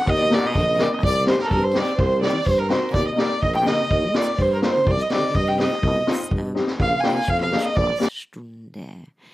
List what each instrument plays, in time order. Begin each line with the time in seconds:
Already playing: violin F#5
0.07 tuba D#2, violin D#5, kick
0.17 violin D5
0.23 violin D#5
0.30 upright piano A#3 D#4 G4, violin D5, snare
0.38 violin F#5
0.44 violin D#5
0.55 tuba A#1, kick, snare
0.79 upright piano A#3 D#4 A#4, violin D5, snare
0.92 violin D#5, snare
1.03 tuba C2, violin D5, kick
1.27 upright piano C4 D#4 G4, violin C5, snare
1.39 violin A#4, snare
1.44 violin A4
1.50 tuba G2, violin A#4, kick
1.63 violin C5
1.73 upright piano C4 D#4 G4, violin D5, snare
1.78 violin D5
1.87 snare
1.92 violin D5
1.97 tuba C2, violin C5, kick, snare
2.21 upright piano C4 D#4 G4, violin D5, snare
2.46 tuba G2, violin C5, kick
2.58 violin A#4, snare
2.70 upright piano C4 D#4 F#4, violin C5, snare
2.93 tuba D#2, violin D5, kick
3.07 violin D#5
3.16 upright piano A#3 D#4 G4, violin D5, snare
3.41 tuba A#1, violin D#5, kick
3.55 violin G5
3.64 upright piano A#3 D#4 G4, violin D#5, snare
3.90 tuba D#2, kick
4.14 upright piano A#3 D#4 F4, violin D5, snare
4.38 tuba G2, violin C5, kick
4.53 violin A#4
4.62 upright piano A#3 D#4 F4, violin C5, snare
4.87 tuba C2, violin D5, kick
4.99 violin D#5
5.10 upright piano C4 D#4 G4, violin D5, snare
5.35 tuba G2, violin D#5, kick
5.48 violin G5
5.59 upright piano C4 D#4 G4, violin D#5, snare
5.83 tuba C2, kick
6.07 upright piano C4 D#4 F4, snare
6.31 tuba G2, kick
6.55 upright piano C4 D#4 G4, snare
6.67 snare
6.80 tuba A#1, violin F5, kick
7.00 upright piano A#3 D4 F4, violin G#5, snare
7.04 violin G5
7.14 violin G#5
7.28 tuba F2, violin F5, kick
7.41 violin F5
7.52 upright piano A#3 D4 G#4, snare
7.64 violin D#5
7.76 tuba A#1, violin D5, kick
8.00 upright piano A#3 D4 G4, violin D5, snare